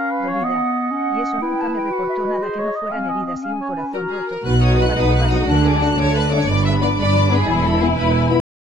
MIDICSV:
0, 0, Header, 1, 10, 480
1, 0, Start_track
1, 0, Tempo, 330579
1, 629, Time_signature, 6, 3, 24, 8
1, 3991, Tempo, 341686
1, 7351, Tempo, 333704
1, 12041, End_track
2, 0, Start_track
2, 0, Title_t, "Violin section"
2, 0, Program_c, 0, 48
2, 6388, Note_on_c, 0, 90, 39
2, 6616, Note_off_c, 0, 90, 0
2, 6641, Note_on_c, 0, 87, 39
2, 6879, Note_off_c, 0, 87, 0
2, 6890, Note_on_c, 0, 90, 38
2, 7121, Note_off_c, 0, 90, 0
2, 7129, Note_on_c, 0, 87, 40
2, 7358, Note_off_c, 0, 87, 0
2, 7366, Note_on_c, 0, 90, 36
2, 7584, Note_off_c, 0, 90, 0
2, 7612, Note_on_c, 0, 87, 39
2, 7844, Note_off_c, 0, 87, 0
2, 7845, Note_on_c, 0, 90, 44
2, 8064, Note_off_c, 0, 90, 0
2, 8084, Note_on_c, 0, 86, 35
2, 8320, Note_off_c, 0, 86, 0
2, 8327, Note_on_c, 0, 90, 38
2, 8562, Note_off_c, 0, 90, 0
2, 8565, Note_on_c, 0, 86, 43
2, 8799, Note_on_c, 0, 90, 41
2, 8802, Note_off_c, 0, 86, 0
2, 9023, Note_off_c, 0, 90, 0
2, 9042, Note_on_c, 0, 86, 44
2, 9279, Note_off_c, 0, 86, 0
2, 9296, Note_on_c, 0, 86, 42
2, 9513, Note_off_c, 0, 86, 0
2, 9544, Note_on_c, 0, 83, 37
2, 9772, Note_off_c, 0, 83, 0
2, 9786, Note_on_c, 0, 86, 38
2, 10012, Note_off_c, 0, 86, 0
2, 10020, Note_on_c, 0, 83, 44
2, 10249, Note_off_c, 0, 83, 0
2, 10281, Note_on_c, 0, 86, 43
2, 10486, Note_off_c, 0, 86, 0
2, 10512, Note_on_c, 0, 83, 48
2, 10735, Note_on_c, 0, 80, 47
2, 10737, Note_off_c, 0, 83, 0
2, 10952, Note_off_c, 0, 80, 0
2, 10965, Note_on_c, 0, 83, 38
2, 11202, Note_off_c, 0, 83, 0
2, 11204, Note_on_c, 0, 80, 41
2, 11440, Note_off_c, 0, 80, 0
2, 11442, Note_on_c, 0, 83, 46
2, 11671, Note_on_c, 0, 80, 48
2, 11677, Note_off_c, 0, 83, 0
2, 11894, Note_off_c, 0, 80, 0
2, 11898, Note_on_c, 0, 83, 44
2, 12041, Note_off_c, 0, 83, 0
2, 12041, End_track
3, 0, Start_track
3, 0, Title_t, "Flute section"
3, 0, Program_c, 1, 73
3, 0, Note_on_c, 1, 77, 46
3, 605, Note_off_c, 1, 77, 0
3, 620, Note_on_c, 1, 78, 55
3, 1335, Note_off_c, 1, 78, 0
3, 1352, Note_on_c, 1, 78, 52
3, 2054, Note_off_c, 1, 78, 0
3, 2061, Note_on_c, 1, 79, 50
3, 2303, Note_off_c, 1, 79, 0
3, 2310, Note_on_c, 1, 81, 55
3, 2546, Note_on_c, 1, 79, 49
3, 2549, Note_off_c, 1, 81, 0
3, 2783, Note_off_c, 1, 79, 0
3, 2788, Note_on_c, 1, 78, 50
3, 3029, Note_off_c, 1, 78, 0
3, 3029, Note_on_c, 1, 76, 48
3, 3116, Note_off_c, 1, 76, 0
3, 3257, Note_on_c, 1, 75, 46
3, 4201, Note_off_c, 1, 75, 0
3, 4209, Note_on_c, 1, 80, 40
3, 4610, Note_off_c, 1, 80, 0
3, 4939, Note_on_c, 1, 80, 35
3, 5652, Note_off_c, 1, 80, 0
3, 5674, Note_on_c, 1, 82, 31
3, 6159, Note_off_c, 1, 82, 0
3, 6405, Note_on_c, 1, 78, 46
3, 7780, Note_off_c, 1, 78, 0
3, 7839, Note_on_c, 1, 81, 47
3, 9283, Note_off_c, 1, 81, 0
3, 9302, Note_on_c, 1, 83, 49
3, 12041, Note_off_c, 1, 83, 0
3, 12041, End_track
4, 0, Start_track
4, 0, Title_t, "Oboe"
4, 0, Program_c, 2, 68
4, 0, Note_on_c, 2, 70, 51
4, 161, Note_on_c, 2, 71, 52
4, 183, Note_off_c, 2, 70, 0
4, 407, Note_on_c, 2, 73, 59
4, 429, Note_off_c, 2, 71, 0
4, 643, Note_on_c, 2, 75, 50
4, 664, Note_off_c, 2, 73, 0
4, 2054, Note_off_c, 2, 75, 0
4, 2062, Note_on_c, 2, 71, 47
4, 3518, Note_on_c, 2, 72, 42
4, 3540, Note_off_c, 2, 71, 0
4, 3761, Note_on_c, 2, 73, 47
4, 3783, Note_off_c, 2, 72, 0
4, 3997, Note_on_c, 2, 75, 40
4, 4018, Note_off_c, 2, 73, 0
4, 4222, Note_on_c, 2, 77, 44
4, 4243, Note_off_c, 2, 75, 0
4, 4464, Note_on_c, 2, 75, 40
4, 4485, Note_off_c, 2, 77, 0
4, 4699, Note_off_c, 2, 75, 0
4, 4713, Note_on_c, 2, 75, 38
4, 4817, Note_off_c, 2, 75, 0
4, 4953, Note_on_c, 2, 77, 36
4, 5057, Note_off_c, 2, 77, 0
4, 5202, Note_on_c, 2, 73, 38
4, 5306, Note_off_c, 2, 73, 0
4, 5437, Note_on_c, 2, 71, 32
4, 5544, Note_off_c, 2, 71, 0
4, 5675, Note_on_c, 2, 70, 29
4, 6149, Note_off_c, 2, 70, 0
4, 12041, End_track
5, 0, Start_track
5, 0, Title_t, "Violin section"
5, 0, Program_c, 3, 48
5, 5659, Note_on_c, 3, 70, 50
5, 5758, Note_off_c, 3, 70, 0
5, 5890, Note_on_c, 3, 68, 43
5, 6136, Note_on_c, 3, 70, 42
5, 6140, Note_off_c, 3, 68, 0
5, 6381, Note_on_c, 3, 71, 54
5, 6384, Note_off_c, 3, 70, 0
5, 6481, Note_off_c, 3, 71, 0
5, 6626, Note_on_c, 3, 73, 60
5, 6845, Note_on_c, 3, 71, 53
5, 6866, Note_off_c, 3, 73, 0
5, 7090, Note_off_c, 3, 71, 0
5, 7107, Note_on_c, 3, 71, 65
5, 7579, Note_off_c, 3, 71, 0
5, 7597, Note_on_c, 3, 66, 54
5, 8064, Note_on_c, 3, 68, 57
5, 8067, Note_off_c, 3, 66, 0
5, 8305, Note_off_c, 3, 68, 0
5, 8320, Note_on_c, 3, 66, 52
5, 8559, Note_off_c, 3, 66, 0
5, 8560, Note_on_c, 3, 73, 74
5, 8795, Note_off_c, 3, 73, 0
5, 8811, Note_on_c, 3, 71, 58
5, 9046, Note_off_c, 3, 71, 0
5, 9048, Note_on_c, 3, 73, 61
5, 9267, Note_on_c, 3, 74, 67
5, 9280, Note_off_c, 3, 73, 0
5, 9515, Note_off_c, 3, 74, 0
5, 9540, Note_on_c, 3, 76, 62
5, 9632, Note_off_c, 3, 76, 0
5, 9774, Note_on_c, 3, 74, 55
5, 9867, Note_off_c, 3, 74, 0
5, 10007, Note_on_c, 3, 74, 71
5, 10466, Note_on_c, 3, 68, 57
5, 10474, Note_off_c, 3, 74, 0
5, 10936, Note_on_c, 3, 69, 60
5, 10944, Note_off_c, 3, 68, 0
5, 11185, Note_on_c, 3, 68, 54
5, 11188, Note_off_c, 3, 69, 0
5, 11283, Note_off_c, 3, 68, 0
5, 11410, Note_on_c, 3, 71, 66
5, 11657, Note_off_c, 3, 71, 0
5, 12041, End_track
6, 0, Start_track
6, 0, Title_t, "Clarinet"
6, 0, Program_c, 4, 71
6, 0, Note_on_c, 4, 61, 49
6, 591, Note_on_c, 4, 59, 51
6, 612, Note_off_c, 4, 61, 0
6, 1323, Note_on_c, 4, 61, 51
6, 1345, Note_off_c, 4, 59, 0
6, 2048, Note_off_c, 4, 61, 0
6, 2057, Note_on_c, 4, 64, 45
6, 2765, Note_on_c, 4, 66, 50
6, 2786, Note_off_c, 4, 64, 0
6, 3512, Note_on_c, 4, 68, 41
6, 3534, Note_off_c, 4, 66, 0
6, 3981, Note_off_c, 4, 68, 0
6, 4223, Note_on_c, 4, 60, 38
6, 4943, Note_on_c, 4, 61, 35
6, 4964, Note_off_c, 4, 60, 0
6, 5670, Note_on_c, 4, 66, 33
6, 5691, Note_off_c, 4, 61, 0
6, 6157, Note_off_c, 4, 66, 0
6, 6399, Note_on_c, 4, 63, 41
6, 7825, Note_on_c, 4, 62, 37
6, 7847, Note_off_c, 4, 63, 0
6, 10705, Note_off_c, 4, 62, 0
6, 10714, Note_on_c, 4, 64, 40
6, 12041, Note_off_c, 4, 64, 0
6, 12041, End_track
7, 0, Start_track
7, 0, Title_t, "Viola section"
7, 0, Program_c, 5, 48
7, 6387, Note_on_c, 5, 66, 55
7, 7058, Note_off_c, 5, 66, 0
7, 7114, Note_on_c, 5, 63, 45
7, 7834, Note_off_c, 5, 63, 0
7, 7840, Note_on_c, 5, 62, 54
7, 8545, Note_off_c, 5, 62, 0
7, 8566, Note_on_c, 5, 57, 40
7, 9281, Note_on_c, 5, 59, 53
7, 9285, Note_off_c, 5, 57, 0
7, 9999, Note_off_c, 5, 59, 0
7, 10007, Note_on_c, 5, 62, 48
7, 10710, Note_off_c, 5, 62, 0
7, 10727, Note_on_c, 5, 64, 63
7, 12041, Note_off_c, 5, 64, 0
7, 12041, End_track
8, 0, Start_track
8, 0, Title_t, "French horn section"
8, 0, Program_c, 6, 60
8, 6850, Note_on_c, 6, 63, 35
8, 6851, Note_on_c, 6, 54, 39
8, 6942, Note_off_c, 6, 63, 0
8, 6943, Note_off_c, 6, 54, 0
8, 7577, Note_on_c, 6, 54, 44
8, 7590, Note_on_c, 6, 63, 44
8, 7667, Note_off_c, 6, 54, 0
8, 7676, Note_off_c, 6, 63, 0
8, 8310, Note_on_c, 6, 57, 41
8, 8310, Note_on_c, 6, 62, 39
8, 8396, Note_off_c, 6, 62, 0
8, 8397, Note_off_c, 6, 57, 0
8, 9038, Note_on_c, 6, 62, 50
8, 9042, Note_on_c, 6, 57, 53
8, 9124, Note_off_c, 6, 62, 0
8, 9128, Note_off_c, 6, 57, 0
8, 9734, Note_on_c, 6, 59, 42
8, 9740, Note_on_c, 6, 62, 42
8, 9826, Note_off_c, 6, 59, 0
8, 9830, Note_off_c, 6, 62, 0
8, 10455, Note_on_c, 6, 59, 50
8, 10457, Note_on_c, 6, 62, 45
8, 10548, Note_off_c, 6, 59, 0
8, 10549, Note_off_c, 6, 62, 0
8, 11195, Note_on_c, 6, 64, 49
8, 11202, Note_on_c, 6, 59, 48
8, 11281, Note_off_c, 6, 64, 0
8, 11288, Note_off_c, 6, 59, 0
8, 11907, Note_on_c, 6, 64, 57
8, 11908, Note_on_c, 6, 59, 58
8, 11993, Note_off_c, 6, 64, 0
8, 11994, Note_off_c, 6, 59, 0
8, 12041, End_track
9, 0, Start_track
9, 0, Title_t, "Cello section"
9, 0, Program_c, 7, 48
9, 6396, Note_on_c, 7, 47, 57
9, 7030, Note_off_c, 7, 47, 0
9, 7108, Note_on_c, 7, 47, 46
9, 7745, Note_off_c, 7, 47, 0
9, 7830, Note_on_c, 7, 50, 56
9, 8469, Note_off_c, 7, 50, 0
9, 8546, Note_on_c, 7, 50, 50
9, 9190, Note_off_c, 7, 50, 0
9, 9275, Note_on_c, 7, 43, 61
9, 9912, Note_off_c, 7, 43, 0
9, 9993, Note_on_c, 7, 43, 48
9, 10632, Note_off_c, 7, 43, 0
9, 10712, Note_on_c, 7, 40, 62
9, 11350, Note_off_c, 7, 40, 0
9, 11436, Note_on_c, 7, 40, 56
9, 12041, Note_off_c, 7, 40, 0
9, 12041, End_track
10, 0, Start_track
10, 0, Title_t, "Double bass section"
10, 0, Program_c, 8, 48
10, 6404, Note_on_c, 8, 35, 43
10, 7034, Note_off_c, 8, 35, 0
10, 7117, Note_on_c, 8, 35, 44
10, 7750, Note_off_c, 8, 35, 0
10, 7830, Note_on_c, 8, 38, 53
10, 8469, Note_off_c, 8, 38, 0
10, 8564, Note_on_c, 8, 38, 53
10, 9199, Note_off_c, 8, 38, 0
10, 9283, Note_on_c, 8, 31, 53
10, 9916, Note_off_c, 8, 31, 0
10, 9997, Note_on_c, 8, 31, 49
10, 10634, Note_off_c, 8, 31, 0
10, 10721, Note_on_c, 8, 28, 51
10, 11354, Note_off_c, 8, 28, 0
10, 11437, Note_on_c, 8, 28, 52
10, 12041, Note_off_c, 8, 28, 0
10, 12041, End_track
0, 0, End_of_file